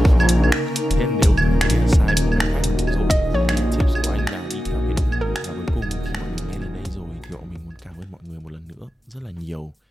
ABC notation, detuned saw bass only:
X:1
M:4/4
L:1/16
Q:"Swing 16ths" 1/4=128
K:Ebm
V:1 name="Detuned saw bass" clef=bass
B,,,4 z3 E,,, z2 G,,, E,,,3 B,,,2 | E,,,6- E,,, E,,,4- E,,, B,,,4- | B,,,4 z3 E,,, B,,,2 B,,,2 A,,, z3 | E,,,6- E,,, E,,,4- E,,, B,,,4- |
B,,,4 z3 E,,, z2 G,,, E,,,3 B,,,2 |]